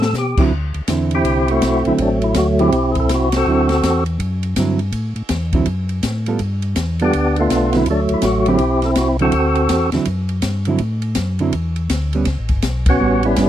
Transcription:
Already playing: tonewheel organ A2 A4
0.02 snare
0.13 tonewheel organ B2, snare, hi-hat pedal
0.18 tonewheel organ G4
0.37 tonewheel organ B2, hollow-body jazz guitar D3 F#3 C4 E4, kick, crash
0.51 tonewheel organ D2
0.74 tonewheel organ D2, ride
0.88 tonewheel organ E2, hollow-body jazz guitar D3 C4 E4, kick, snare, hi-hat pedal, ride
1.11 tonewheel organ E4 G4, ride
1.15 tonewheel organ C4
1.25 tonewheel organ C2, kick, ride
1.48 tonewheel organ A3 C4 F#4, ride
1.62 tonewheel organ B1, kick, snare, hi-hat pedal, ride
1.85 tonewheel organ B1 E4, hollow-body jazz guitar D3 F#3 C4 E4, ride
1.98 tonewheel organ A1 F#3 A3 D4, kick, ride
2.22 tonewheel organ E4, ride
2.34 tonewheel organ D2 F#4, kick, snare, hi-hat pedal, ride
2.59 hollow-body jazz guitar D3 F#3 C4 E4, tonewheel organ C4 E4 G4, ride
2.72 tonewheel organ B1, kick, ride
2.92 tonewheel organ G#4, ride
2.96 tonewheel organ A4, kick
3.09 tonewheel organ C2, kick, snare, hi-hat pedal, ride
3.14 tonewheel organ F#4
3.32 snare, ride
3.36 tonewheel organ C4 F#4 A4
3.46 tonewheel organ D2, hollow-body jazz guitar D3 F#3 C4 E4
3.69 snare, ride
3.83 tonewheel organ E2, kick, snare, hi-hat pedal, ride
4.06 ride
4.19 tonewheel organ F#2, kick, ride
4.43 ride
4.56 tonewheel organ G2, hollow-body jazz guitar D3 F#3 C4 E4, kick, snare, hi-hat pedal, ride
4.79 ride
4.92 tonewheel organ A2, kick, ride
5.16 tonewheel organ A2, ride
5.29 tonewheel organ E2, kick, snare, hi-hat pedal, ride
5.53 hollow-body jazz guitar D3 F#3 C4 E4, kick, ride
5.66 tonewheel organ F#2, kick, ride
5.89 ride
6.03 tonewheel organ A2, kick, snare, hi-hat pedal, ride
6.26 hollow-body jazz guitar G3 B3 F4 A4, ride
6.39 tonewheel organ G2, kick, ride
6.62 ride
6.76 tonewheel organ E2, kick, snare, hi-hat pedal, ride
6.99 hollow-body jazz guitar G3 B3 F4 A4, tonewheel organ B3 D4, ride
7.04 tonewheel organ G4
7.13 tonewheel organ D2, kick, ride
7.36 tonewheel organ A3 B3, ride
7.41 tonewheel organ F4
7.50 tonewheel organ B1, kick, snare, hi-hat pedal, ride
7.73 hollow-body jazz guitar D3 F#3 C4 E4, tonewheel organ E4, snare, ride
7.86 tonewheel organ D2, kick, ride
7.90 tonewheel organ F#3 A3 D4
8.09 tonewheel organ D2, ride
8.14 tonewheel organ E4
8.22 tonewheel organ A1 F#4, kick, snare, hi-hat pedal, ride
8.40 tonewheel organ F#4
8.46 hollow-body jazz guitar D3 F#3 C4 E4, tonewheel organ C4 E4 G4, ride
8.58 tonewheel organ B1, kick, ride
8.82 tonewheel organ A4, snare, ride
8.95 tonewheel organ C2 F#4, kick, snare, hi-hat pedal, ride
9.19 hollow-body jazz guitar D3 F#3 C4 E4, tonewheel organ C4 F#4 A4, ride
9.32 tonewheel organ D2, kick, ride
9.55 ride
9.69 tonewheel organ E2, kick, snare, hi-hat pedal, ride
9.92 tonewheel organ E2, hollow-body jazz guitar D3 F#3 C4 E4, snare, ride
10.05 tonewheel organ F#2, kick, ride
10.29 ride
10.42 tonewheel organ G2, kick, snare, hi-hat pedal, ride
10.65 hollow-body jazz guitar D3 F#3 C4 E4, ride
10.78 tonewheel organ A2, kick, ride
11.02 ride
11.15 tonewheel organ F#2, kick, snare, hi-hat pedal, ride
11.39 hollow-body jazz guitar D3 F#3 C4 E4, ride
11.53 tonewheel organ E2, kick, ride
11.76 ride
11.90 tonewheel organ D2, kick, snare, hi-hat pedal, ride
12.13 hollow-body jazz guitar G3 B3 C#4, ride
12.25 tonewheel organ C#2, kick, snare, ride
12.39 tonewheel organ A1
12.49 tonewheel organ G1, kick, ride
12.62 tonewheel organ B1, kick, snare, hi-hat pedal, ride
12.86 tonewheel organ B3 C#4 F#4, kick, ride
13.00 tonewheel organ A1, hollow-body jazz guitar G3 B3 C#4
13.23 tonewheel organ G3 C#4 E4, ride
13.36 tonewheel organ F#1, hollow-body jazz guitar G3 B3 C#4, kick, snare, hi-hat pedal, ride

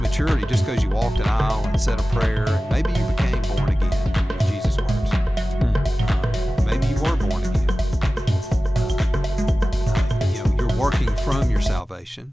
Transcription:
Already playing: ambient pad F#4 E5 A5
0.05 sub bass F#1, open hi-hat, low woodblock
0.19 kick
0.29 synth arpeggio sound C#3, kick, clap, low woodblock
0.43 cross-stick
0.53 sub bass F#2, synth arpeggio sound G#3, mid tom, open hi-hat, claves, low woodblock
0.77 sub bass F#1, synth arpeggio sound F#3, kick, low woodblock
0.91 cross-stick
1.02 synth arpeggio sound F#3, mid tom, open hi-hat, low woodblock
1.16 sub bass F#1, claves
1.26 kick, clap, low woodblock
1.40 sub bass F#1, synth arpeggio sound C#3, cross-stick
1.50 open hi-hat, low woodblock
1.64 synth arpeggio sound G#3, closed hi-hat
1.74 kick, claves, low woodblock
1.88 synth arpeggio sound F#3, cross-stick
1.98 sub bass F#1, open hi-hat, low woodblock
2.12 synth arpeggio sound F#3, mid tom
2.23 kick, clap, low woodblock
2.37 cross-stick, mid tom, claves
2.47 sub bass F#2, synth arpeggio sound C#3, open hi-hat, low woodblock
2.71 sub bass F#1, synth arpeggio sound G#3, kick, low woodblock
2.85 cross-stick
2.95 synth arpeggio sound F#3, mid tom, open hi-hat, claves, low woodblock
3.09 sub bass F#1
3.17 synth arpeggio sound F#3, ambient pad F#5, kick, clap, low woodblock
3.33 sub bass F#1, cross-stick
3.44 open hi-hat, low woodblock
3.57 synth arpeggio sound C#3, closed hi-hat, claves
3.68 kick, low woodblock
3.82 synth arpeggio sound G#3, cross-stick
3.92 sub bass F#1, open hi-hat, low woodblock
4.06 synth arpeggio sound F#3, kick
4.16 kick, clap, claves, low woodblock
4.30 synth arpeggio sound F#3, cross-stick
4.40 sub bass F#2, mid tom, open hi-hat, low woodblock
4.64 sub bass F#1, synth arpeggio sound C#3, kick, low woodblock
4.78 cross-stick, closed hi-hat, claves
4.89 synth arpeggio sound G#3, mid tom, open hi-hat, low woodblock
5.03 sub bass F#1
5.13 synth arpeggio sound F#3, kick, clap, low woodblock
5.27 sub bass F#1, cross-stick
5.37 synth arpeggio sound F#3, open hi-hat, claves, low woodblock
5.51 closed hi-hat
5.61 kick, low woodblock
5.75 synth arpeggio sound C#3, cross-stick
5.86 sub bass F#1, open hi-hat, low woodblock
5.99 synth arpeggio sound F#3, mid tom, claves
6.10 synth arpeggio sound F#3, kick, clap, low woodblock
6.24 synth arpeggio sound E3, cross-stick, mid tom
6.34 sub bass E1, synth arpeggio sound F#3, open hi-hat, low woodblock
6.48 synth arpeggio sound C#3
6.58 sub bass F#1, synth arpeggio sound F#3, kick, low woodblock, shaker
6.72 alto saxophone C#4, cross-stick, shaker
6.82 mid tom, open hi-hat, low woodblock
6.96 sub bass F#1, synth arpeggio sound C#3, shaker
7.04 ambient pad A5, kick, clap, claves, low woodblock, shaker
7.20 sub bass F#1, synth arpeggio sound G#3, cross-stick, shaker
7.31 open hi-hat, low woodblock
7.44 synth arpeggio sound F#3, closed hi-hat, shaker
7.55 kick, low woodblock, shaker
7.69 synth arpeggio sound F#3, cross-stick, claves, shaker
7.79 sub bass F#1, open hi-hat, low woodblock
7.93 kick, shaker
8.03 synth arpeggio sound C#3, kick, clap, low woodblock, shaker
8.17 cross-stick, shaker
8.27 sub bass F#2, synth arpeggio sound G#3, mid tom, open hi-hat, claves, low woodblock
8.42 shaker
8.51 sub bass F#1, synth arpeggio sound F#3, kick, low woodblock, shaker
8.66 cross-stick, shaker
8.76 synth arpeggio sound F#3, mid tom, open hi-hat, low woodblock
8.89 sub bass F#1, claves, shaker
9.00 kick, clap, low woodblock, shaker
9.14 sub bass F#1, synth arpeggio sound C#3, cross-stick, shaker
9.24 open hi-hat, low woodblock
9.38 synth arpeggio sound G#3, closed hi-hat, shaker
9.48 kick, claves, low woodblock, shaker
9.61 synth arpeggio sound F#3, cross-stick, shaker
9.73 sub bass F#1, open hi-hat, low woodblock
9.87 synth arpeggio sound F#3, mid tom, shaker
9.97 kick, clap, low woodblock, shaker
10.09 cross-stick, mid tom, claves, shaker
10.21 sub bass F#2, synth arpeggio sound C#3, open hi-hat, low woodblock
10.35 shaker
10.45 sub bass F#1, synth arpeggio sound G#3, kick, low woodblock, shaker
10.59 cross-stick, shaker
10.69 synth arpeggio sound F#3, mid tom, open hi-hat, claves, low woodblock
10.83 sub bass F#1, shaker
10.91 synth arpeggio sound F#3, ambient pad B5, kick, clap, low woodblock, shaker
11.07 sub bass F#1, cross-stick, shaker
11.18 open hi-hat, low woodblock
11.32 synth arpeggio sound C#3, closed hi-hat, claves, shaker
11.42 kick, low woodblock, shaker
11.56 synth arpeggio sound G#3, cross-stick, shaker
11.66 sub bass F#1, open hi-hat, low woodblock

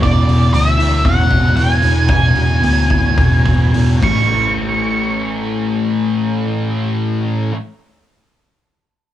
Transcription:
0.02 picked electric bass E1, distorted electric guitar E2 B2 E3, lead electric guitar D5, kick, open hi-hat
0.27 picked electric bass E1, distorted electric guitar B2 E3, open hi-hat
0.52 picked electric bass D2, distorted electric guitar E2 B2 E3, lead electric guitar E5, open hi-hat
0.78 distorted electric guitar B2 E3, open hi-hat
1.04 picked electric bass E1, distorted electric guitar E2 B2 E3, lead electric guitar F#5, kick, open hi-hat
1.29 picked electric bass E1, distorted electric guitar B2 E3, kick, open hi-hat
1.56 picked electric bass E1, distorted electric guitar E2 B2 E3, lead electric guitar G#5, open hi-hat
1.82 picked electric bass E1, distorted electric guitar B2 E3, open hi-hat
2.08 picked electric bass E1, distorted electric guitar E2 B2 E3, lead electric guitar G#5, kick, open hi-hat
2.34 picked electric bass E1, distorted electric guitar B2 E3, open hi-hat
2.61 picked electric bass D2, distorted electric guitar E2 B2 E3, open hi-hat
2.88 distorted electric guitar B2 E3, kick, open hi-hat
3.16 picked electric bass E1, distorted electric guitar E2 B2 E3, kick, open hi-hat
3.45 picked electric bass E1, distorted electric guitar B2 E3, kick, open hi-hat
3.73 picked electric bass E1, distorted electric guitar E2 B2 E3, open hi-hat
4.01 picked electric bass A1, distorted electric guitar A2 E3 A3, lead electric guitar C#6, kick, crash

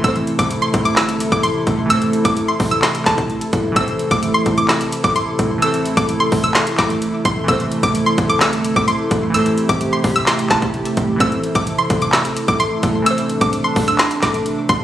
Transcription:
0.00 synth keys E3 A3 C4, closed hi-hat
0.04 808-style bass A1, analog synth pad C3 A3 E4 A4, synth keys A4, synth pluck E6, kick
0.08 synth keys C5
0.16 closed hi-hat
0.27 closed hi-hat
0.39 808-style bass A1, synth pluck D6, kick, closed hi-hat
0.51 closed hi-hat
0.62 synth pluck C6
0.74 808-style bass A1, kick, closed hi-hat
0.85 synth pluck D6, closed hi-hat
0.96 808-style bass G1, synth pluck E6, snare, clap, closed hi-hat
1.09 closed hi-hat
1.20 closed hi-hat
1.32 808-style bass A1, synth pluck D6, kick, closed hi-hat
1.43 synth pluck C6, closed hi-hat
1.67 808-style bass A1, kick, closed hi-hat
1.86 synth keys E3 A3
1.90 808-style bass A2, synth keys C4 A4, synth pluck E6, closed hi-hat
1.94 synth keys C5
2.02 closed hi-hat
2.13 closed hi-hat
2.25 808-style bass A1, synth pluck D6, kick, closed hi-hat
2.37 closed hi-hat
2.48 synth pluck C6
2.60 808-style bass A1, kick, open hi-hat
2.71 synth pluck E6, closed hi-hat
2.82 synth pluck C6, snare, clap, closed hi-hat
2.95 closed hi-hat
3.06 808-style bass A1, synth pluck A5, kick, snare, clap, closed hi-hat
3.18 kick, closed hi-hat
3.30 closed hi-hat
3.41 closed hi-hat
3.53 808-style bass A1, kick, closed hi-hat
3.72 synth keys E3 A3
3.76 808-style bass A1, analog synth pad C3 A3 E4 A4, synth keys C4 A4, synth pluck E6, kick, closed hi-hat
3.80 synth keys C5
3.88 closed hi-hat
3.99 closed hi-hat
4.11 808-style bass A1, synth pluck D6, kick, closed hi-hat
4.23 closed hi-hat
4.34 synth pluck C6
4.46 808-style bass A1, kick, closed hi-hat
4.58 synth pluck D6, closed hi-hat
4.69 synth pluck E6, snare, clap, closed hi-hat
4.81 closed hi-hat
4.92 closed hi-hat
5.04 808-style bass A1, synth pluck D6, kick, closed hi-hat
5.16 synth pluck C6, closed hi-hat
5.39 808-style bass A1, kick, closed hi-hat
5.58 synth keys E3 A3
5.62 synth keys C4 A4, synth pluck E6, closed hi-hat
5.67 synth keys C5
5.74 closed hi-hat
5.86 closed hi-hat
5.97 808-style bass A1, synth pluck D6, kick, closed hi-hat
6.09 closed hi-hat
6.20 synth pluck C6
6.32 808-style bass A1, kick, open hi-hat
6.44 synth pluck E6, closed hi-hat
6.55 synth pluck C6, snare, clap, closed hi-hat
6.67 closed hi-hat
6.78 808-style bass A1, synth pluck D6, kick, snare, clap, closed hi-hat
6.90 closed hi-hat
7.02 closed hi-hat
7.25 808-style bass A1, synth pluck C6, kick, closed hi-hat
7.44 synth keys E3 A3
7.48 808-style bass A1, synth keys C4 A4, analog synth pad E4 A4, synth pluck E6, kick, closed hi-hat
7.53 synth keys C5
7.60 closed hi-hat
7.72 closed hi-hat
7.83 808-style bass A1, synth pluck D6, kick, closed hi-hat
7.95 closed hi-hat
8.06 synth pluck C6
8.18 808-style bass A1, kick, closed hi-hat
8.29 synth pluck D6, closed hi-hat
8.41 808-style bass G1, synth pluck E6, snare, clap, closed hi-hat
8.53 closed hi-hat
8.65 closed hi-hat
8.76 808-style bass A1, synth pluck D6, kick, closed hi-hat
8.88 synth pluck C6, closed hi-hat
9.11 808-style bass A1, kick, closed hi-hat
9.30 synth keys E3 A3
9.34 808-style bass A2, synth keys C4 A4, analog synth pad G4, synth pluck E6, closed hi-hat
9.38 synth keys C5
9.46 closed hi-hat
9.58 closed hi-hat
9.69 808-style bass A1, synth pluck D6, kick, closed hi-hat
9.81 closed hi-hat
9.93 synth pluck C6
10.04 808-style bass A1, kick, open hi-hat
10.16 synth pluck E6, closed hi-hat
10.27 synth pluck C6, snare, clap, closed hi-hat
10.39 closed hi-hat
10.50 808-style bass A1, synth pluck A5, kick, snare, clap, closed hi-hat
10.62 kick, closed hi-hat
10.74 closed hi-hat
10.85 closed hi-hat
10.97 808-style bass A1, kick, closed hi-hat
11.16 synth keys E3 A3
11.20 808-style bass A1, synth keys C4 A4, analog synth pad A4, synth pluck E6, kick, closed hi-hat
11.25 synth keys C5
11.32 closed hi-hat
11.44 closed hi-hat
11.55 808-style bass A1, synth pluck D6, kick, closed hi-hat
11.67 closed hi-hat
11.78 synth pluck C6
11.90 808-style bass A1, kick, closed hi-hat
12.02 synth pluck D6, closed hi-hat
12.13 synth pluck E6, snare, clap, closed hi-hat
12.25 closed hi-hat
12.37 closed hi-hat
12.48 808-style bass A1, synth pluck D6, kick, closed hi-hat
12.60 synth pluck C6, closed hi-hat
12.83 808-style bass A1, kick, closed hi-hat
13.02 synth keys E3 A3, analog synth pad D4, synth pluck E6
13.06 synth keys C4 A4, closed hi-hat
13.11 synth keys C5
13.18 closed hi-hat
13.30 closed hi-hat
13.41 808-style bass A1, synth pluck D6, kick, closed hi-hat
13.53 closed hi-hat
13.64 synth pluck C6
13.76 808-style bass A1, kick, open hi-hat
13.88 synth pluck E6, closed hi-hat
13.99 synth pluck C6, snare, clap, closed hi-hat
14.11 closed hi-hat
14.22 808-style bass A1, synth pluck D6, kick, snare, clap, closed hi-hat
14.34 closed hi-hat
14.46 closed hi-hat
14.69 808-style bass A1, synth pluck C6, kick, closed hi-hat

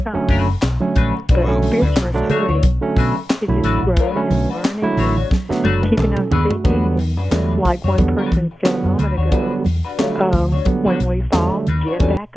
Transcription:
0.13 tine electric piano D3 F#3 A3 C#4, muted clean electric guitar stroke, muted fingered electric bass stroke
0.29 fingered electric bass F#1, clean electric guitar A3 D4 F#4 B4, kick, open hi-hat
0.48 muted clean electric guitar stroke
0.62 fingered electric bass B1, muted clean electric guitar stroke, snare, clap, closed hi-hat, muted conga
0.80 tine electric piano D3 F#3 A3 C#4, muted clean electric guitar stroke, high conga
0.96 fingered electric bass A#1, clean electric guitar A3 D4 F#4 B4, kick, closed hi-hat, muted conga, low conga
1.16 muted clean electric guitar stroke
1.29 fingered electric bass B1, clean electric guitar A3 D4 F#4 B4, kick, closed hi-hat, muted conga
1.47 tine electric piano D3 F#3 A3 C#4
1.62 muted clean electric guitar stroke, open hi-hat, muted conga, high conga
1.82 fingered electric bass D2, clean electric guitar A3 D4 F#4 B4
1.96 fingered electric bass B1, muted clean electric guitar stroke, snare, clap, closed hi-hat, muted conga
2.14 tine electric piano D3 F#3 A3 D4, muted clean electric guitar stroke, high conga
2.30 clean electric guitar A3 D4 F#4 C#5, closed hi-hat, muted conga, low conga
2.48 fingered electric bass D2, clean electric guitar A3 D4 F#4 C#5, low conga
2.63 fingered electric bass B1, kick, closed hi-hat, muted conga, high conga
2.81 tine electric piano D3 F#3 A3 C#4, muted clean electric guitar stroke
2.97 fingered electric bass B2, clean electric guitar A3 D4 F#4 B4, kick, open hi-hat, muted conga
3.16 muted clean electric guitar stroke
3.30 muted clean electric guitar stroke, snare, clap, closed hi-hat, muted conga
3.48 fingered electric bass B1, tine electric piano D3 F#3 A3 E4, muted clean electric guitar stroke, high conga
3.64 fingered electric bass A1, clean electric guitar A3 D4 F#4 B4, closed hi-hat, low conga
3.83 fingered electric bass A#1, muted clean electric guitar stroke
3.97 clean electric guitar A3 D4 F#4 B4, kick, closed hi-hat, muted conga
4.15 tine electric piano D3 F#3 A3 C#4
4.31 fingered electric bass B1, muted clean electric guitar stroke, open hi-hat, muted conga, high conga
4.50 clean electric guitar A3 D4 F#4 B4
4.64 muted clean electric guitar stroke, snare, clap, closed hi-hat, muted conga
4.82 tine electric piano D3 F#3 A3 E4, muted clean electric guitar stroke, high conga
4.97 fingered electric bass A1, clean electric guitar A3 D4 F#4 C#5, open hi-hat, muted conga, low conga
5.16 clean electric guitar A3 D4 F#4 C#5, low conga
5.31 kick, snare, high conga
5.49 tine electric piano D3 F#3 A3 B3, muted fingered electric bass stroke, muted clean electric guitar stroke, snare
5.64 fingered electric bass F#1, clean electric guitar A3 D4 F#4 B4, tine electric piano F#4 D5, high tom, muted conga
5.83 tine electric piano D4 B4, muted clean electric guitar stroke, high tom
5.97 fingered electric bass B1, tine electric piano C#4 A4, muted clean electric guitar stroke, clap, mid tom, muted conga
6.16 muted clean electric guitar stroke, mid tom, high conga
6.31 fingered electric bass D#2, clean electric guitar A3 D4 F#4 B4, tine electric piano B3 G#4, floor tom, muted conga, low conga
6.50 tine electric piano A3 F#4, muted clean electric guitar stroke, floor tom
6.64 fingered electric bass E2, tine electric piano D3 F#3 G3 B3, clean electric guitar G3 D4 F#4 B4, kick, closed hi-hat, muted conga
6.97 muted clean electric guitar stroke, open hi-hat, muted conga, high conga
7.17 fingered electric bass F#2, clean electric guitar G3 D4 F#4 B4
7.31 fingered electric bass E2, tine electric piano D3 F#3 G3 A3, clean electric guitar G3 D4 F#4 B4, snare, clap, closed hi-hat, muted conga
7.51 high conga
7.65 muted clean electric guitar stroke, kick, open hi-hat, low conga
7.84 fingered electric bass F#2, clean electric guitar G3 D4 F#4 C#5, low conga
7.98 fingered electric bass E2, tine electric piano D3 F#3 G3 B3, muted clean electric guitar stroke, kick, closed hi-hat, muted conga, high conga
8.19 clean electric guitar G3 D4 F#4 B4
8.32 fingered electric bass E3, muted clean electric guitar stroke, kick, closed hi-hat
8.51 muted clean electric guitar stroke
8.64 tine electric piano D3 F#3 G3 B3, muted clean electric guitar stroke, snare, clap, closed hi-hat, muted conga
8.84 fingered electric bass F#2, muted clean electric guitar stroke, high conga
8.98 fingered electric bass D2, clean electric guitar G3 D4 F#4 B4, closed hi-hat, muted conga, low conga
9.17 fingered electric bass D#2, clean electric guitar G3 D4 F#4 C#5
9.31 tine electric piano D3 F#3 G3 B3, clean electric guitar G3 D4 F#4 B4, kick, closed hi-hat
9.65 fingered electric bass E2, muted clean electric guitar stroke, open hi-hat, muted conga, high conga
9.85 clean electric guitar G3 D4 F#4 B4
9.98 tine electric piano D3 F#3 G3 A3, clean electric guitar G3 D4 F#4 B4, snare, clap, closed hi-hat, muted conga
10.18 high conga
10.32 fingered electric bass D2, muted clean electric guitar stroke, kick, open hi-hat, muted conga, low conga
10.52 clean electric guitar G3 D4 F#4 C#5, low conga
10.65 tine electric piano D3 F#3 G3 B3, muted clean electric guitar stroke, kick, closed hi-hat, high conga
10.85 clean electric guitar G3 D4 F#4 B4, muted fingered electric bass stroke
11.00 fingered electric bass B1, muted clean electric guitar stroke, closed hi-hat, muted conga
11.20 muted clean electric guitar stroke
11.32 fingered electric bass E2, tine electric piano D3 F#3 G3 A3, muted clean electric guitar stroke, snare, clap, closed hi-hat, muted conga
11.52 muted clean electric guitar stroke, high conga
11.67 fingered electric bass D#2, clean electric guitar G3 D4 F#4 B4, closed hi-hat, muted conga, low conga
11.87 clean electric guitar G3 D4 F#4 C#5
11.99 fingered electric bass E2, tine electric piano D3 F#3 G3 C#4, clean electric guitar G3 D4 F#4 B4, kick, closed hi-hat

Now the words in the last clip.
some. But Well, spiritual maturity is just growing and learning and keeping on seeking. And like one person said a moment ago, um, when we fall, get back